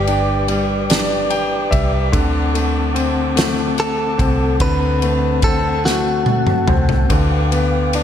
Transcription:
0.00 1.68 G1 loud
0.00 0.48 G3 medium
0.00 0.08 D4 medium
0.00 1.69 G4 medium
0.00 2.09 B4 medium
0.00 2.09 D5 medium
0.00 2.09 G5 medium
0.00 4.56 D6 medium
0.07 0.88 D4 medium
0.07 ride soft
0.48 1.69 G3 medium
0.48 ride soft
0.90 2.10 D4 medium
0.90 snare loud
0.90 ride medium
1.30 1.69 G5 medium
1.30 ride soft
1.71 2.11 C2 medium
1.71 2.12 G3 medium
1.71 2.10 E5 medium
1.71 kick medium
1.71 ride medium
2.12 4.15 D2 loud
2.12 4.56 D3 medium
2.12 7.06 C4 medium
2.12 7.06 F#5 medium
2.12 7.06 A5 medium
2.12 kick loud
2.12 ride medium
2.54 3.34 A3 medium
2.54 ride soft
2.95 4.16 C4 medium
2.95 ride soft
3.36 4.97 A3 medium
3.36 snare loud
3.36 ride medium
3.78 4.57 A4 medium
3.78 ride soft
4.18 4.58 C2 medium
4.18 5.43 C4 medium
4.18 kick medium
4.18 ride medium
4.60 6.64 D2 loud
4.60 7.06 D3 medium
4.60 5.44 B4 loud
4.60 kick loud
4.60 ride medium
5.02 5.83 A3 medium
5.02 ride soft
5.42 6.68 C4 medium
5.42 5.82 A4 medium
5.42 kick loud
5.42 ride soft
5.85 7.06 A3 medium
5.85 6.75 F#4 medium
5.85 snare medium
6.26 high tom medium
6.47 mid tom medium
6.68 7.08 C2 medium
6.68 7.09 C4 medium
6.68 mid tom loud
6.89 floor tom medium
7.09 8.03 D2 loud
7.09 8.03 D3 medium
7.09 8.03 B4 medium
7.09 8.03 F5 medium
7.09 8.03 G5 medium
7.09 8.03 D6 medium
7.09 kick loud
7.09 ride medium
7.52 8.03 B3 medium
7.52 ride soft
7.93 8.03 D4 medium
7.93 ride soft

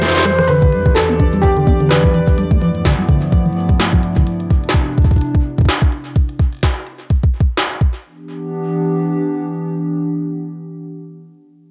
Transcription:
0.00 0.48 F2 medium
0.00 0.48 E3 medium
0.00 0.06 A3 medium
0.00 0.48 G4 medium
0.00 0.48 A4 medium
0.00 0.50 C5 loud
0.00 0.20 E5 medium
0.00 snare medium
0.00 closed hi-hat loud
0.05 snare medium
0.08 snare medium
0.11 cross-stick soft
0.11 snare medium
0.15 snare medium
0.15 closed hi-hat soft
0.17 snare medium
0.20 snare medium
0.23 0.32 G3 medium
0.23 cross-stick medium
0.23 snare loud
0.23 closed hi-hat medium
0.38 0.42 E3 medium
0.38 cross-stick medium
0.38 closed hi-hat soft
0.47 2.36 E2 medium
0.47 0.74 D3 loud
0.47 2.36 E3 medium
0.47 2.36 D4 medium
0.47 2.36 G4 medium
0.47 0.92 B4 loud
0.47 4.28 D5 medium
0.47 closed hi-hat loud
0.62 kick loud
0.62 closed hi-hat soft
0.72 0.83 G3 medium
0.72 closed hi-hat medium
0.86 0.91 E3 medium
0.86 kick loud
0.86 closed hi-hat soft
0.95 1.44 A4 loud
0.95 snare loud
0.95 closed hi-hat loud
1.09 1.15 B3 medium
1.09 closed hi-hat soft
1.20 1.30 D4 medium
1.20 kick loud
1.20 closed hi-hat medium
1.33 1.41 G3 loud
1.33 closed hi-hat soft
1.42 1.86 G4 medium
1.42 kick loud
1.42 closed hi-hat loud
1.57 1.65 D3 medium
1.57 closed hi-hat soft
1.67 1.74 B3 medium
1.67 kick loud
1.80 2.05 D3 loud
1.80 closed hi-hat soft
1.89 2.34 B4 medium
1.89 snare loud
1.89 closed hi-hat loud
2.04 2.12 G3 medium
2.04 kick loud
2.04 closed hi-hat soft
2.14 2.21 E3 medium
2.14 closed hi-hat medium
2.27 kick loud
2.27 closed hi-hat soft
2.38 4.25 G2 medium
2.38 4.25 F3 medium
2.38 2.45 G3 medium
2.38 4.25 A3 medium
2.38 6.12 B3 medium
2.38 6.12 E4 medium
2.38 closed hi-hat loud
2.51 2.59 A3 medium
2.51 kick loud
2.51 closed hi-hat soft
2.61 2.72 F3 loud
2.61 closed hi-hat medium
2.75 closed hi-hat soft
2.85 2.95 D3 medium
2.85 kick loud
2.85 snare loud
2.85 closed hi-hat loud
2.98 3.04 G3 medium
2.98 closed hi-hat soft
3.09 3.34 D3 loud
3.09 kick loud
3.09 closed hi-hat medium
3.22 closed hi-hat soft
3.32 3.42 F3 medium
3.32 kick loud
3.32 closed hi-hat loud
3.46 3.51 E3 medium
3.46 closed hi-hat soft
3.53 closed hi-hat soft
3.60 closed hi-hat soft
3.69 3.74 G3 medium
3.69 kick loud
3.69 closed hi-hat soft
3.80 3.90 A3 medium
3.80 snare loud
3.80 closed hi-hat medium
3.93 4.01 F3 loud
3.93 kick loud
3.93 closed hi-hat soft
4.03 closed hi-hat medium
4.16 4.24 D3 medium
4.16 kick loud
4.16 closed hi-hat soft
4.27 6.14 C3 medium
4.27 6.14 D4 medium
4.27 closed hi-hat loud
4.40 closed hi-hat soft
4.50 kick loud
4.50 closed hi-hat medium
4.64 closed hi-hat soft
4.69 snare loud
4.74 kick loud
4.74 closed hi-hat medium
4.98 kick loud
4.98 closed hi-hat soft
5.02 kick medium
5.02 closed hi-hat soft
5.06 closed hi-hat soft
5.11 kick medium
5.11 closed hi-hat soft
5.13 kick medium
5.13 closed hi-hat soft
5.18 closed hi-hat medium
5.21 closed hi-hat medium
5.35 kick loud
5.35 closed hi-hat soft
5.58 kick loud
5.58 closed hi-hat soft
5.61 kick medium
5.65 kick medium
5.65 snare loud
5.65 closed hi-hat medium
5.82 kick loud
5.82 closed hi-hat soft
5.92 closed hi-hat medium
6.05 closed hi-hat soft
6.16 kick loud
6.16 closed hi-hat medium
6.29 closed hi-hat soft
6.39 kick loud
6.39 closed hi-hat medium
6.53 closed hi-hat soft
6.55 closed hi-hat soft
6.57 closed hi-hat soft
6.59 closed hi-hat soft
6.61 snare loud
6.61 closed hi-hat soft
6.63 kick loud
6.63 closed hi-hat medium
6.76 closed hi-hat soft
6.87 closed hi-hat medium
7.00 closed hi-hat soft
7.10 kick loud
7.10 closed hi-hat medium
7.23 kick loud
7.23 closed hi-hat soft
7.41 kick loud
7.57 snare loud
7.57 closed hi-hat medium
7.71 closed hi-hat soft
7.81 kick loud
7.81 closed hi-hat medium
7.94 closed hi-hat soft
8.04 11.04 E3 medium
8.04 11.03 B3 medium
8.04 11.04 D4 medium
8.04 11.04 G4 medium

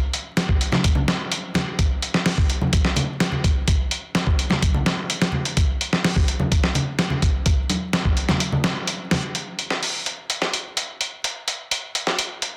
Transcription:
0.14 closed hi-hat medium
0.37 snare loud
0.37 closed hi-hat medium
0.49 kick loud
0.61 closed hi-hat medium
0.72 snare soft
0.72 high conga medium
0.72 low conga medium
0.84 kick loud
0.84 closed hi-hat medium
0.95 low conga medium
1.08 snare loud
1.08 closed hi-hat medium
1.32 closed hi-hat medium
1.54 snare loud
1.54 closed hi-hat medium
1.54 low conga medium
1.79 kick loud
1.79 closed hi-hat medium
2.02 closed hi-hat medium
2.14 snare soft
2.26 snare loud
2.26 open hi-hat medium
2.38 kick loud
2.50 closed hi-hat medium
2.61 high conga medium
2.61 low conga medium
2.73 kick loud
2.73 closed hi-hat medium
2.85 snare soft
2.96 closed hi-hat medium
2.96 low conga loud
3.20 snare loud
3.20 closed hi-hat medium
3.32 low conga medium
3.44 kick medium
3.44 closed hi-hat medium
3.68 kick loud
3.68 closed hi-hat medium
3.91 closed hi-hat medium
4.15 snare loud
4.15 closed hi-hat medium
4.27 kick medium
4.39 closed hi-hat medium
4.50 snare soft
4.50 high conga medium
4.50 low conga medium
4.62 kick loud
4.62 closed hi-hat medium
4.74 low conga medium
4.86 snare loud
4.86 closed hi-hat medium
5.10 closed hi-hat medium
5.22 snare loud
5.22 closed hi-hat medium
5.32 low conga medium
5.45 closed hi-hat medium
5.57 kick loud
5.57 closed hi-hat medium
5.81 closed hi-hat medium
5.93 snare soft
6.04 snare loud
6.04 open hi-hat medium
6.16 kick medium
6.28 closed hi-hat medium
6.40 high conga medium
6.40 low conga medium
6.52 kick loud
6.52 closed hi-hat medium
6.64 snare soft
6.75 closed hi-hat medium
6.75 low conga medium
6.99 snare loud
6.99 closed hi-hat medium
7.10 low conga medium
7.22 kick medium
7.22 closed hi-hat medium
7.46 kick loud
7.46 closed hi-hat medium
7.70 closed hi-hat medium
7.70 high conga medium
7.93 snare loud
7.93 closed hi-hat medium
8.05 kick loud
8.17 closed hi-hat medium
8.29 snare soft
8.29 high conga medium
8.29 low conga loud
8.40 closed hi-hat medium
8.52 low conga loud
8.64 snare loud
8.64 closed hi-hat medium
8.87 closed hi-hat medium
9.11 snare loud
9.11 open hi-hat medium
9.11 low conga medium
9.35 closed hi-hat medium
9.59 closed hi-hat medium
9.70 snare soft
9.83 open hi-hat medium
10.06 closed hi-hat medium
10.30 closed hi-hat medium
10.42 snare soft
10.53 closed hi-hat medium
10.77 closed hi-hat medium
11.01 closed hi-hat medium
11.24 closed hi-hat medium
11.48 closed hi-hat medium
11.71 closed hi-hat medium
11.95 closed hi-hat medium
12.07 snare soft
12.19 closed hi-hat medium
12.42 closed hi-hat medium

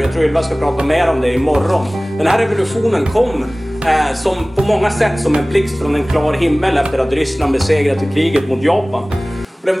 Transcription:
0.00 1.55 C3 medium
0.00 0.79 G3 medium
0.04 1.52 C2 medium
0.04 cajon bass medium
0.04 cajon slap soft
0.42 1.94 G4 medium
0.80 3.81 G3 medium
0.80 cajon slap medium
1.37 cajon bass medium
1.37 cajon slap soft
1.55 3.02 G2 medium
1.55 1.92 G2 loud
1.55 cajon bass medium
1.55 cajon slap soft
1.93 3.07 G2 medium
1.93 3.44 G4 medium
1.93 cajon slap soft
2.30 2.69 D3 medium
2.30 cajon slap loud
2.69 3.06 C3 medium
3.06 4.54 A#1 medium
3.06 4.56 A#2 medium
3.06 cajon bass loud
3.06 cajon slap soft
3.25 cajon slap soft
3.44 5.34 G4 medium
3.81 5.33 G3 medium
3.81 cajon slap medium
4.20 cajon slap soft
4.39 cajon bass medium
4.39 cajon slap soft
4.57 4.94 D2 medium
4.57 6.09 A#2 medium
4.57 5.71 A#3 medium
4.57 cajon bass loud
4.77 cajon slap soft
4.95 6.09 D2 medium
4.95 5.33 F4 medium
4.95 cajon slap soft
5.34 6.83 G3 medium
5.34 6.09 F4 medium
5.34 cajon slap loud
5.73 6.10 A#3 medium
6.09 7.56 C2 medium
6.09 7.60 C3 medium
6.09 cajon bass loud
6.09 cajon slap soft
6.47 7.97 G4 medium
6.84 9.10 G3 medium
6.84 cajon slap loud
7.41 cajon bass medium
7.41 cajon slap soft
7.59 9.06 G2 medium
7.59 7.96 G2 medium
7.59 cajon bass medium
7.59 cajon slap soft
7.97 9.11 G2 medium
7.97 9.12 G4 medium
7.97 cajon slap soft
8.35 8.72 D3 medium
8.35 cajon slap loud
8.72 9.10 C3 medium
9.10 9.45 A#1 medium
9.10 9.45 A#2 medium
9.10 9.45 G3 medium
9.10 9.45 A#3 medium
9.10 9.45 F4 medium
9.10 9.45 G4 medium
9.10 cajon bass medium
9.10 cajon slap soft

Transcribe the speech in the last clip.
Jag tror Ylva ska prata mer om det imorgon. Den här revolutionen kom eh, som på många sätt som en blixt från en klar himmel efter att Ryssland besegrat i kriget mot Japan. Den